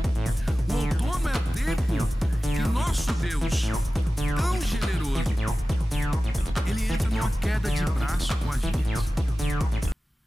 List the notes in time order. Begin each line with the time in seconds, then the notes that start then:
0.04 E2, kick, closed hi-hat, ride, shaker
0.15 A2, closed hi-hat, shaker
0.26 E1 B2, mid tom, open hi-hat, shaker
0.37 E1, closed hi-hat, shaker
0.48 E3, kick, closed hi-hat, ride, shaker
0.59 closed hi-hat, mid tom, shaker
0.69 E1 D3, open hi-hat, shaker
0.80 E1, closed hi-hat, shaker
0.91 E3, kick, closed hi-hat, ride, shaker
1.02 A2, closed hi-hat, shaker
1.13 E1, open hi-hat, shaker
1.24 E1 E2, closed hi-hat, shaker
1.35 kick, clap, closed hi-hat, ride, shaker
1.46 E2, closed hi-hat, mid tom, shaker
1.56 E1, open hi-hat, shaker
1.67 E1 E3, closed hi-hat, shaker
1.78 E2, kick, closed hi-hat, ride, shaker
1.89 A2, closed hi-hat, shaker
2.00 E1 B2, mid tom, open hi-hat, shaker
2.11 E1, closed hi-hat, shaker
2.21 E3, kick, closed hi-hat, ride, shaker
2.33 closed hi-hat, mid tom, shaker
2.43 E1 D3, open hi-hat, shaker
2.54 E1, closed hi-hat, shaker
2.65 E3, kick, closed hi-hat, ride, shaker
2.76 A2, closed hi-hat, shaker
2.87 E1, kick, open hi-hat, shaker
2.98 E1 E2, closed hi-hat, shaker
3.09 kick, clap, closed hi-hat, ride, shaker
3.20 E2, closed hi-hat, mid tom, shaker
3.30 E1, open hi-hat, shaker
3.41 E1 E3, closed hi-hat, shaker
3.52 E2, kick, closed hi-hat, ride, shaker
3.63 A2, closed hi-hat, shaker
3.74 E1 B2, mid tom, open hi-hat, shaker
3.85 E1, closed hi-hat, shaker
3.95 E3, kick, closed hi-hat, ride, shaker
4.07 closed hi-hat, mid tom, shaker
4.17 E1 D3, open hi-hat, shaker
4.28 E1, closed hi-hat, shaker
4.39 E3, kick, closed hi-hat, ride, shaker
4.50 A2, closed hi-hat, shaker
4.61 E1, open hi-hat, shaker
4.72 E1 E2, closed hi-hat, shaker
4.82 kick, clap, closed hi-hat, ride, shaker
4.93 E2, closed hi-hat, mid tom, shaker
5.04 E1, open hi-hat, shaker
5.15 E1 E3, closed hi-hat, shaker
5.26 E2, kick, closed hi-hat, ride, shaker
5.37 A2, closed hi-hat, shaker
5.48 E1 B2, mid tom, open hi-hat, shaker
5.59 E1, closed hi-hat, shaker
5.69 E3, kick, closed hi-hat, ride, shaker
5.80 closed hi-hat, mid tom, shaker
5.91 E1 D3, open hi-hat, shaker
6.02 E1, closed hi-hat, shaker
6.13 E3, kick, closed hi-hat, ride, shaker
6.24 A2, closed hi-hat, shaker
6.35 E1, kick, open hi-hat, shaker
6.46 E1 E2, closed hi-hat, shaker
6.56 kick, clap, closed hi-hat, ride, shaker
6.67 E2, closed hi-hat, mid tom, shaker
6.78 E1, open hi-hat, shaker
6.89 E1 E3, closed hi-hat, shaker
7.00 E2, kick, closed hi-hat, ride, shaker
7.11 A2, closed hi-hat, shaker
7.22 E1 B2, mid tom, open hi-hat, shaker
7.33 E1, closed hi-hat, shaker
7.43 E3, kick, closed hi-hat, ride, shaker
7.54 closed hi-hat, mid tom, shaker
7.65 E1 D3, open hi-hat, shaker
7.76 E1, closed hi-hat, shaker
7.87 E3, kick, closed hi-hat, ride, shaker
7.98 A2, closed hi-hat, shaker
8.09 E1, open hi-hat, shaker
8.20 E1 E2, closed hi-hat, shaker
8.30 kick, clap, closed hi-hat, ride, shaker
8.41 E2, closed hi-hat, mid tom, shaker
8.52 E1, open hi-hat, shaker
8.63 E1 E3, closed hi-hat, shaker
8.74 E2, kick, closed hi-hat, ride, shaker
8.85 A2, closed hi-hat, shaker
8.95 E1 B2, mid tom, open hi-hat, shaker
9.06 E1, closed hi-hat, shaker
9.17 E3, kick, closed hi-hat, ride, shaker
9.28 closed hi-hat, mid tom, shaker
9.39 E1 D3, open hi-hat, shaker
9.50 E1, closed hi-hat, shaker
9.61 E3, kick, closed hi-hat, ride, shaker
9.72 A2, closed hi-hat, shaker
9.82 E1, kick, open hi-hat, shaker